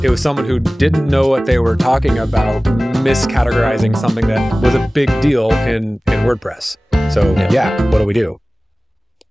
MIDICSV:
0, 0, Header, 1, 9, 480
1, 0, Start_track
1, 0, Tempo, 570342
1, 69, Time_signature, 4, 2, 24, 8
1, 6793, End_track
2, 0, Start_track
2, 0, Title_t, "Clean electric guitar"
2, 0, Program_c, 0, 27
2, 1986, Note_on_c, 0, 67, 84
2, 1994, Note_on_c, 0, 72, 99
2, 2001, Note_on_c, 0, 76, 80
2, 2159, Note_off_c, 0, 67, 0
2, 2163, Note_off_c, 0, 72, 0
2, 2167, Note_off_c, 0, 76, 0
2, 2353, Note_on_c, 0, 76, 55
2, 2360, Note_on_c, 0, 72, 57
2, 2362, Note_on_c, 0, 67, 45
2, 2460, Note_off_c, 0, 67, 0
2, 2462, Note_off_c, 0, 72, 0
2, 2465, Note_off_c, 0, 76, 0
2, 2590, Note_on_c, 0, 76, 91
2, 2600, Note_on_c, 0, 72, 77
2, 2604, Note_on_c, 0, 67, 81
2, 2708, Note_off_c, 0, 67, 0
2, 2714, Note_off_c, 0, 72, 0
2, 2716, Note_off_c, 0, 76, 0
2, 2954, Note_on_c, 0, 67, 84
2, 2959, Note_on_c, 0, 72, 89
2, 2965, Note_on_c, 0, 76, 89
2, 3175, Note_off_c, 0, 67, 0
2, 3178, Note_off_c, 0, 72, 0
2, 3180, Note_off_c, 0, 76, 0
2, 3667, Note_on_c, 0, 67, 61
2, 3678, Note_on_c, 0, 72, 73
2, 3682, Note_on_c, 0, 79, 70
2, 3783, Note_off_c, 0, 79, 0
2, 3784, Note_off_c, 0, 72, 0
2, 3800, Note_off_c, 0, 67, 0
2, 3904, Note_on_c, 0, 67, 99
2, 3911, Note_on_c, 0, 72, 93
2, 3916, Note_on_c, 0, 79, 97
2, 4071, Note_off_c, 0, 67, 0
2, 4075, Note_off_c, 0, 72, 0
2, 4078, Note_off_c, 0, 79, 0
2, 4267, Note_on_c, 0, 76, 97
2, 4275, Note_on_c, 0, 72, 97
2, 4278, Note_on_c, 0, 67, 102
2, 4433, Note_off_c, 0, 76, 0
2, 4438, Note_off_c, 0, 72, 0
2, 4439, Note_off_c, 0, 67, 0
2, 4628, Note_on_c, 0, 67, 98
2, 4634, Note_on_c, 0, 72, 104
2, 4635, Note_on_c, 0, 76, 95
2, 4793, Note_off_c, 0, 67, 0
2, 4797, Note_off_c, 0, 72, 0
2, 4797, Note_off_c, 0, 76, 0
2, 5113, Note_on_c, 0, 76, 109
2, 5119, Note_on_c, 0, 72, 106
2, 5124, Note_on_c, 0, 67, 92
2, 5276, Note_off_c, 0, 76, 0
2, 5279, Note_off_c, 0, 72, 0
2, 5282, Note_off_c, 0, 67, 0
2, 5830, Note_on_c, 0, 69, 79
2, 5836, Note_on_c, 0, 72, 77
2, 5842, Note_on_c, 0, 77, 77
2, 5995, Note_off_c, 0, 69, 0
2, 5999, Note_off_c, 0, 72, 0
2, 6001, Note_off_c, 0, 77, 0
2, 6197, Note_on_c, 0, 77, 63
2, 6204, Note_on_c, 0, 72, 56
2, 6207, Note_on_c, 0, 69, 56
2, 6307, Note_off_c, 0, 69, 0
2, 6317, Note_off_c, 0, 72, 0
2, 6317, Note_off_c, 0, 77, 0
2, 6437, Note_on_c, 0, 77, 86
2, 6446, Note_on_c, 0, 72, 82
2, 6450, Note_on_c, 0, 69, 71
2, 6547, Note_off_c, 0, 69, 0
2, 6549, Note_off_c, 0, 72, 0
2, 6555, Note_off_c, 0, 77, 0
2, 6793, End_track
3, 0, Start_track
3, 0, Title_t, "Horn section"
3, 0, Program_c, 1, 61
3, 3918, Note_on_c, 1, 72, 99
3, 3919, Note_on_c, 1, 67, 106
3, 3920, Note_on_c, 1, 57, 98
3, 4039, Note_off_c, 1, 72, 0
3, 4040, Note_off_c, 1, 57, 0
3, 4040, Note_off_c, 1, 67, 0
3, 4269, Note_on_c, 1, 72, 95
3, 4270, Note_on_c, 1, 67, 103
3, 4271, Note_on_c, 1, 57, 92
3, 4393, Note_off_c, 1, 67, 0
3, 4393, Note_off_c, 1, 72, 0
3, 4394, Note_off_c, 1, 57, 0
3, 4623, Note_on_c, 1, 72, 99
3, 4627, Note_on_c, 1, 57, 105
3, 4627, Note_on_c, 1, 67, 94
3, 4748, Note_off_c, 1, 72, 0
3, 4751, Note_off_c, 1, 57, 0
3, 4751, Note_off_c, 1, 67, 0
3, 5109, Note_on_c, 1, 57, 105
3, 5109, Note_on_c, 1, 72, 99
3, 5113, Note_on_c, 1, 67, 88
3, 5232, Note_off_c, 1, 57, 0
3, 5232, Note_off_c, 1, 72, 0
3, 5235, Note_off_c, 1, 67, 0
3, 5822, Note_on_c, 1, 57, 87
3, 5822, Note_on_c, 1, 72, 97
3, 5824, Note_on_c, 1, 65, 97
3, 6793, Note_off_c, 1, 57, 0
3, 6793, Note_off_c, 1, 65, 0
3, 6793, Note_off_c, 1, 72, 0
3, 6793, End_track
4, 0, Start_track
4, 0, Title_t, "Clav"
4, 0, Program_c, 2, 7
4, 75, Note_on_c, 2, 53, 53
4, 178, Note_off_c, 2, 53, 0
4, 312, Note_on_c, 2, 57, 92
4, 318, Note_on_c, 2, 64, 69
4, 318, Note_on_c, 2, 67, 89
4, 417, Note_off_c, 2, 57, 0
4, 420, Note_off_c, 2, 64, 0
4, 420, Note_off_c, 2, 67, 0
4, 438, Note_on_c, 2, 64, 36
4, 438, Note_on_c, 2, 67, 44
4, 482, Note_off_c, 2, 64, 0
4, 482, Note_off_c, 2, 67, 0
4, 557, Note_on_c, 2, 53, 60
4, 660, Note_off_c, 2, 53, 0
4, 789, Note_on_c, 2, 57, 68
4, 793, Note_on_c, 2, 67, 84
4, 795, Note_on_c, 2, 64, 66
4, 896, Note_off_c, 2, 57, 0
4, 898, Note_off_c, 2, 67, 0
4, 899, Note_off_c, 2, 64, 0
4, 912, Note_on_c, 2, 67, 41
4, 913, Note_on_c, 2, 64, 39
4, 960, Note_off_c, 2, 64, 0
4, 960, Note_off_c, 2, 67, 0
4, 1155, Note_on_c, 2, 57, 78
4, 1156, Note_on_c, 2, 64, 66
4, 1160, Note_on_c, 2, 67, 90
4, 1259, Note_off_c, 2, 57, 0
4, 1260, Note_off_c, 2, 64, 0
4, 1262, Note_off_c, 2, 67, 0
4, 1399, Note_on_c, 2, 53, 59
4, 1501, Note_off_c, 2, 53, 0
4, 1518, Note_on_c, 2, 53, 58
4, 1621, Note_off_c, 2, 53, 0
4, 1759, Note_on_c, 2, 57, 86
4, 1759, Note_on_c, 2, 64, 77
4, 1761, Note_on_c, 2, 67, 94
4, 1861, Note_off_c, 2, 57, 0
4, 1861, Note_off_c, 2, 64, 0
4, 1863, Note_off_c, 2, 67, 0
4, 1881, Note_on_c, 2, 64, 36
4, 1882, Note_on_c, 2, 67, 39
4, 1925, Note_off_c, 2, 64, 0
4, 1925, Note_off_c, 2, 67, 0
4, 1999, Note_on_c, 2, 45, 57
4, 2002, Note_on_c, 2, 52, 60
4, 2102, Note_off_c, 2, 45, 0
4, 2103, Note_off_c, 2, 52, 0
4, 2241, Note_on_c, 2, 59, 83
4, 2243, Note_on_c, 2, 67, 95
4, 2245, Note_on_c, 2, 60, 77
4, 2343, Note_off_c, 2, 59, 0
4, 2344, Note_off_c, 2, 67, 0
4, 2345, Note_off_c, 2, 60, 0
4, 2360, Note_on_c, 2, 67, 46
4, 2361, Note_on_c, 2, 60, 43
4, 2405, Note_off_c, 2, 60, 0
4, 2405, Note_off_c, 2, 67, 0
4, 2482, Note_on_c, 2, 45, 56
4, 2486, Note_on_c, 2, 52, 63
4, 2583, Note_off_c, 2, 45, 0
4, 2585, Note_off_c, 2, 52, 0
4, 2715, Note_on_c, 2, 59, 69
4, 2718, Note_on_c, 2, 60, 74
4, 2719, Note_on_c, 2, 67, 83
4, 2820, Note_off_c, 2, 59, 0
4, 2822, Note_off_c, 2, 60, 0
4, 2822, Note_off_c, 2, 67, 0
4, 2837, Note_on_c, 2, 60, 41
4, 2837, Note_on_c, 2, 67, 44
4, 2883, Note_off_c, 2, 67, 0
4, 2884, Note_off_c, 2, 60, 0
4, 3076, Note_on_c, 2, 59, 77
4, 3078, Note_on_c, 2, 60, 67
4, 3080, Note_on_c, 2, 67, 86
4, 3181, Note_off_c, 2, 59, 0
4, 3181, Note_off_c, 2, 60, 0
4, 3183, Note_off_c, 2, 67, 0
4, 3316, Note_on_c, 2, 45, 63
4, 3318, Note_on_c, 2, 52, 56
4, 3421, Note_off_c, 2, 45, 0
4, 3421, Note_off_c, 2, 52, 0
4, 3557, Note_on_c, 2, 59, 73
4, 3557, Note_on_c, 2, 60, 65
4, 3561, Note_on_c, 2, 67, 83
4, 3661, Note_off_c, 2, 59, 0
4, 3661, Note_off_c, 2, 60, 0
4, 3663, Note_off_c, 2, 67, 0
4, 3799, Note_on_c, 2, 45, 54
4, 3800, Note_on_c, 2, 52, 58
4, 3898, Note_off_c, 2, 52, 0
4, 3902, Note_off_c, 2, 45, 0
4, 3908, Note_on_c, 2, 52, 94
4, 3913, Note_on_c, 2, 45, 97
4, 4074, Note_off_c, 2, 52, 0
4, 4076, Note_off_c, 2, 45, 0
4, 4274, Note_on_c, 2, 60, 92
4, 4278, Note_on_c, 2, 67, 98
4, 4437, Note_off_c, 2, 60, 0
4, 4439, Note_off_c, 2, 67, 0
4, 4638, Note_on_c, 2, 60, 101
4, 4641, Note_on_c, 2, 67, 89
4, 4799, Note_off_c, 2, 60, 0
4, 4801, Note_off_c, 2, 67, 0
4, 5117, Note_on_c, 2, 60, 99
4, 5123, Note_on_c, 2, 67, 97
4, 5278, Note_off_c, 2, 60, 0
4, 5281, Note_off_c, 2, 67, 0
4, 5842, Note_on_c, 2, 50, 57
4, 5942, Note_off_c, 2, 50, 0
4, 6079, Note_on_c, 2, 60, 64
4, 6082, Note_on_c, 2, 64, 78
4, 6180, Note_off_c, 2, 60, 0
4, 6181, Note_off_c, 2, 64, 0
4, 6311, Note_on_c, 2, 50, 59
4, 6416, Note_off_c, 2, 50, 0
4, 6552, Note_on_c, 2, 53, 74
4, 6552, Note_on_c, 2, 60, 66
4, 6557, Note_on_c, 2, 64, 81
4, 6656, Note_off_c, 2, 53, 0
4, 6656, Note_off_c, 2, 60, 0
4, 6658, Note_off_c, 2, 64, 0
4, 6676, Note_on_c, 2, 64, 49
4, 6680, Note_on_c, 2, 60, 39
4, 6720, Note_off_c, 2, 64, 0
4, 6722, Note_off_c, 2, 60, 0
4, 6793, End_track
5, 0, Start_track
5, 0, Title_t, "Clean electric guitar"
5, 0, Program_c, 3, 27
5, 1996, Note_on_c, 3, 57, 92
5, 2093, Note_off_c, 3, 57, 0
5, 2240, Note_on_c, 3, 55, 75
5, 2335, Note_off_c, 3, 55, 0
5, 2598, Note_on_c, 3, 55, 69
5, 2694, Note_off_c, 3, 55, 0
5, 2718, Note_on_c, 3, 57, 82
5, 2814, Note_off_c, 3, 57, 0
5, 3193, Note_on_c, 3, 55, 85
5, 3292, Note_off_c, 3, 55, 0
5, 3315, Note_on_c, 3, 55, 81
5, 3413, Note_off_c, 3, 55, 0
5, 3678, Note_on_c, 3, 57, 99
5, 3774, Note_off_c, 3, 57, 0
5, 3795, Note_on_c, 3, 55, 73
5, 3892, Note_off_c, 3, 55, 0
5, 5838, Note_on_c, 3, 57, 87
5, 5933, Note_off_c, 3, 57, 0
5, 6077, Note_on_c, 3, 55, 80
5, 6172, Note_off_c, 3, 55, 0
5, 6430, Note_on_c, 3, 55, 87
5, 6528, Note_off_c, 3, 55, 0
5, 6553, Note_on_c, 3, 57, 77
5, 6649, Note_off_c, 3, 57, 0
5, 6793, End_track
6, 0, Start_track
6, 0, Title_t, "Fingered electric bass"
6, 0, Program_c, 4, 33
6, 68, Note_on_c, 4, 29, 106
6, 172, Note_off_c, 4, 29, 0
6, 422, Note_on_c, 4, 29, 87
6, 529, Note_off_c, 4, 29, 0
6, 672, Note_on_c, 4, 41, 98
6, 775, Note_off_c, 4, 41, 0
6, 909, Note_on_c, 4, 40, 82
6, 1013, Note_off_c, 4, 40, 0
6, 1273, Note_on_c, 4, 40, 75
6, 1479, Note_off_c, 4, 40, 0
6, 1628, Note_on_c, 4, 36, 75
6, 1733, Note_off_c, 4, 36, 0
6, 1755, Note_on_c, 4, 31, 91
6, 1857, Note_off_c, 4, 31, 0
6, 1879, Note_on_c, 4, 32, 81
6, 1980, Note_off_c, 4, 32, 0
6, 1995, Note_on_c, 4, 33, 103
6, 2200, Note_off_c, 4, 33, 0
6, 2233, Note_on_c, 4, 33, 93
6, 2336, Note_off_c, 4, 33, 0
6, 2600, Note_on_c, 4, 31, 103
6, 2700, Note_off_c, 4, 31, 0
6, 2835, Note_on_c, 4, 36, 90
6, 2938, Note_off_c, 4, 36, 0
6, 2963, Note_on_c, 4, 33, 92
6, 3062, Note_off_c, 4, 33, 0
6, 3199, Note_on_c, 4, 45, 82
6, 3300, Note_off_c, 4, 45, 0
6, 3552, Note_on_c, 4, 45, 77
6, 3656, Note_off_c, 4, 45, 0
6, 3682, Note_on_c, 4, 31, 79
6, 3782, Note_off_c, 4, 31, 0
6, 3797, Note_on_c, 4, 32, 88
6, 3899, Note_off_c, 4, 32, 0
6, 3914, Note_on_c, 4, 33, 95
6, 4077, Note_off_c, 4, 33, 0
6, 4274, Note_on_c, 4, 33, 116
6, 4437, Note_off_c, 4, 33, 0
6, 4636, Note_on_c, 4, 33, 105
6, 4798, Note_off_c, 4, 33, 0
6, 5114, Note_on_c, 4, 33, 91
6, 5276, Note_off_c, 4, 33, 0
6, 5835, Note_on_c, 4, 38, 99
6, 6039, Note_off_c, 4, 38, 0
6, 6072, Note_on_c, 4, 38, 101
6, 6174, Note_off_c, 4, 38, 0
6, 6552, Note_on_c, 4, 36, 82
6, 6756, Note_off_c, 4, 36, 0
6, 6793, End_track
7, 0, Start_track
7, 0, Title_t, "Muted clean electric guitar strokes"
7, 2229, Note_on_c, 9, 29, 49
7, 2314, Note_off_c, 9, 29, 0
7, 2359, Note_on_c, 9, 29, 38
7, 2443, Note_off_c, 9, 29, 0
7, 2470, Note_on_c, 9, 29, 38
7, 2554, Note_off_c, 9, 29, 0
7, 2718, Note_on_c, 9, 29, 53
7, 2802, Note_off_c, 9, 29, 0
7, 2830, Note_on_c, 9, 29, 47
7, 2915, Note_off_c, 9, 29, 0
7, 2962, Note_on_c, 9, 29, 45
7, 3046, Note_off_c, 9, 29, 0
7, 3193, Note_on_c, 9, 29, 45
7, 3277, Note_off_c, 9, 29, 0
7, 3311, Note_on_c, 9, 29, 40
7, 3396, Note_off_c, 9, 29, 0
7, 3433, Note_on_c, 9, 29, 38
7, 3517, Note_off_c, 9, 29, 0
7, 3787, Note_on_c, 9, 29, 50
7, 3871, Note_off_c, 9, 29, 0
7, 6074, Note_on_c, 9, 29, 34
7, 6158, Note_off_c, 9, 29, 0
7, 6202, Note_on_c, 9, 29, 42
7, 6286, Note_off_c, 9, 29, 0
7, 6313, Note_on_c, 9, 29, 44
7, 6397, Note_off_c, 9, 29, 0
7, 6678, Note_on_c, 9, 29, 44
7, 6762, Note_off_c, 9, 29, 0
7, 6793, End_track
8, 0, Start_track
8, 0, Title_t, "Muted fingered electric bass strokes"
8, 549, Note_on_c, 9, 29, 44
8, 633, Note_off_c, 9, 29, 0
8, 2480, Note_on_c, 9, 29, 48
8, 2565, Note_off_c, 9, 29, 0
8, 6793, End_track
9, 0, Start_track
9, 0, Title_t, "Drums"
9, 66, Note_on_c, 9, 42, 74
9, 70, Note_on_c, 9, 36, 104
9, 150, Note_off_c, 9, 42, 0
9, 154, Note_off_c, 9, 36, 0
9, 187, Note_on_c, 9, 38, 29
9, 271, Note_off_c, 9, 38, 0
9, 309, Note_on_c, 9, 42, 66
9, 393, Note_off_c, 9, 42, 0
9, 550, Note_on_c, 9, 42, 72
9, 552, Note_on_c, 9, 38, 88
9, 634, Note_off_c, 9, 42, 0
9, 636, Note_off_c, 9, 38, 0
9, 796, Note_on_c, 9, 42, 70
9, 880, Note_off_c, 9, 42, 0
9, 916, Note_on_c, 9, 38, 34
9, 1000, Note_off_c, 9, 38, 0
9, 1034, Note_on_c, 9, 42, 88
9, 1119, Note_off_c, 9, 42, 0
9, 1272, Note_on_c, 9, 36, 76
9, 1274, Note_on_c, 9, 42, 76
9, 1356, Note_off_c, 9, 36, 0
9, 1358, Note_off_c, 9, 42, 0
9, 1392, Note_on_c, 9, 38, 34
9, 1476, Note_off_c, 9, 38, 0
9, 1510, Note_on_c, 9, 42, 104
9, 1513, Note_on_c, 9, 38, 123
9, 1595, Note_off_c, 9, 42, 0
9, 1597, Note_off_c, 9, 38, 0
9, 1747, Note_on_c, 9, 46, 85
9, 1753, Note_on_c, 9, 36, 84
9, 1754, Note_on_c, 9, 38, 37
9, 1831, Note_off_c, 9, 46, 0
9, 1837, Note_off_c, 9, 36, 0
9, 1838, Note_off_c, 9, 38, 0
9, 1990, Note_on_c, 9, 42, 72
9, 1993, Note_on_c, 9, 36, 105
9, 2074, Note_off_c, 9, 42, 0
9, 2078, Note_off_c, 9, 36, 0
9, 2113, Note_on_c, 9, 38, 33
9, 2197, Note_off_c, 9, 38, 0
9, 2230, Note_on_c, 9, 42, 74
9, 2231, Note_on_c, 9, 36, 88
9, 2314, Note_off_c, 9, 42, 0
9, 2315, Note_off_c, 9, 36, 0
9, 2350, Note_on_c, 9, 38, 38
9, 2434, Note_off_c, 9, 38, 0
9, 2472, Note_on_c, 9, 42, 75
9, 2474, Note_on_c, 9, 38, 87
9, 2557, Note_off_c, 9, 42, 0
9, 2559, Note_off_c, 9, 38, 0
9, 2713, Note_on_c, 9, 42, 65
9, 2797, Note_off_c, 9, 42, 0
9, 2833, Note_on_c, 9, 36, 86
9, 2836, Note_on_c, 9, 38, 31
9, 2918, Note_off_c, 9, 36, 0
9, 2920, Note_off_c, 9, 38, 0
9, 2956, Note_on_c, 9, 42, 87
9, 3041, Note_off_c, 9, 42, 0
9, 3197, Note_on_c, 9, 42, 67
9, 3281, Note_off_c, 9, 42, 0
9, 3315, Note_on_c, 9, 38, 35
9, 3399, Note_off_c, 9, 38, 0
9, 3432, Note_on_c, 9, 42, 99
9, 3435, Note_on_c, 9, 38, 109
9, 3517, Note_off_c, 9, 42, 0
9, 3519, Note_off_c, 9, 38, 0
9, 3553, Note_on_c, 9, 36, 103
9, 3556, Note_on_c, 9, 38, 34
9, 3637, Note_off_c, 9, 36, 0
9, 3640, Note_off_c, 9, 38, 0
9, 3673, Note_on_c, 9, 46, 82
9, 3757, Note_off_c, 9, 46, 0
9, 3913, Note_on_c, 9, 36, 103
9, 3913, Note_on_c, 9, 49, 93
9, 3916, Note_on_c, 9, 38, 98
9, 3997, Note_off_c, 9, 36, 0
9, 3997, Note_off_c, 9, 49, 0
9, 4000, Note_off_c, 9, 38, 0
9, 4273, Note_on_c, 9, 36, 113
9, 4275, Note_on_c, 9, 38, 111
9, 4357, Note_off_c, 9, 36, 0
9, 4359, Note_off_c, 9, 38, 0
9, 4633, Note_on_c, 9, 36, 87
9, 4634, Note_on_c, 9, 38, 97
9, 4717, Note_off_c, 9, 36, 0
9, 4718, Note_off_c, 9, 38, 0
9, 5113, Note_on_c, 9, 36, 108
9, 5113, Note_on_c, 9, 49, 66
9, 5117, Note_on_c, 9, 38, 108
9, 5197, Note_off_c, 9, 36, 0
9, 5198, Note_off_c, 9, 49, 0
9, 5201, Note_off_c, 9, 38, 0
9, 5833, Note_on_c, 9, 49, 100
9, 5834, Note_on_c, 9, 36, 123
9, 5918, Note_off_c, 9, 36, 0
9, 5918, Note_off_c, 9, 49, 0
9, 5957, Note_on_c, 9, 38, 37
9, 6041, Note_off_c, 9, 38, 0
9, 6071, Note_on_c, 9, 36, 78
9, 6072, Note_on_c, 9, 42, 68
9, 6155, Note_off_c, 9, 36, 0
9, 6156, Note_off_c, 9, 42, 0
9, 6193, Note_on_c, 9, 38, 41
9, 6277, Note_off_c, 9, 38, 0
9, 6311, Note_on_c, 9, 42, 73
9, 6313, Note_on_c, 9, 38, 96
9, 6395, Note_off_c, 9, 42, 0
9, 6397, Note_off_c, 9, 38, 0
9, 6550, Note_on_c, 9, 42, 71
9, 6635, Note_off_c, 9, 42, 0
9, 6668, Note_on_c, 9, 36, 82
9, 6670, Note_on_c, 9, 38, 35
9, 6752, Note_off_c, 9, 36, 0
9, 6754, Note_off_c, 9, 38, 0
9, 6793, End_track
0, 0, End_of_file